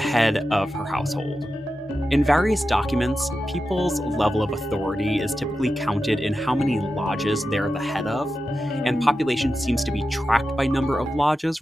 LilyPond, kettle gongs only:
<<
  \new Staff \with { instrumentName = "Kettle gongs" } { \time 4/4 \tempo 4 = 128 << { d'2. r4 | cis'2. r4 | d'2. r4 | d'2. r4 |
d'2. r4 | cis'2. r4 | } \\ { r4 d'8 r4. d'8 r8 | r4 d'8 r4. d'8 r8 | r4 d'8 r4. d'8 r8 | r4 d'8 r4. d'8 r8 |
r4 d'8 r4. d'8 r8 | r4 d'8 r4. d'8 r8 | } >> }
  \new Staff \with { instrumentName = "Kettle gongs" } { \clef bass \time 4/4 << { d4 r4 cis2~ | cis4 r2. | r2 d2~ | d4 r4 d2~ |
d4 r4 cis2~ | cis4 r2. | } \\ { r1 | cis,1~ | cis,2 r2 | r1 |
r1 | cis,1 | } >> }
>>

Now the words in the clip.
head of her household. In various documents, people's level of authority is typically counted in how many lodges they're the head of, and Mm. population seems to be tracked by number of lodges